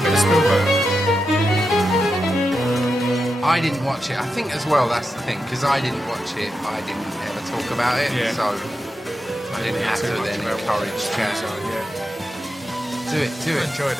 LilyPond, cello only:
\new Staff \with { instrumentName = "Cello" } { \clef bass \time 3/4 \key fis \mixolydian \tempo 4 = 144 g,4 g,4 g,4 | gis,4 fis,4 fis,4 | b,4 b,4 b,4 | \key b \minor b,8 b,8 b,8 b,8 b,8 b,8 |
d8 d8 d8 d8 d8 d8 | fis,8 fis,8 fis,8 fis,8 fis,8 fis,8 | ais,8 ais,8 ais,8 ais,8 ais,8 ais,8 | fis,2.~ |
fis,2. | g,4 fis,4 fis,4 | b,2~ b,8 r8 | }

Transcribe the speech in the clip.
bit of Spielberg. I didn't watch it. I think as well that's the thing because I didn't watch it. I didn't ever talk about it. Yeah. So I didn't have to then encourage chat. Yeah, Do it, do I it. enjoyed